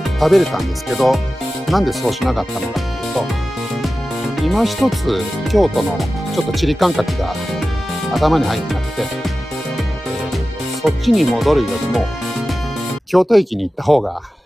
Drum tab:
HH |xooxx-oxx-oxx-ox|x-oxx-oxx-oxx-ox|xooxx-oxx-oxx-ox|x-oxx-oxx-oxx-ox|
SD |----o-------o---|----o-------o---|----o-------oo--|----o-------o---|
BD |o---o---o---o---|o---o---o---o---|o---o---o---o---|o---o---o---o---|

HH |xooxx-oxx-oxx-ox|x-oxx-oxx-oxx-ox|
SD |----o-------o---|----o-------o---|
BD |o---o---o---o---|o---o---o---o---|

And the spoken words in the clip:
食べれたんですけど、なんでそうしなかったのかっていうと、今一つ京都のちょっと地理感覚が頭に入ってなくて、えー、そっちに戻るよりも、京都駅に行った方が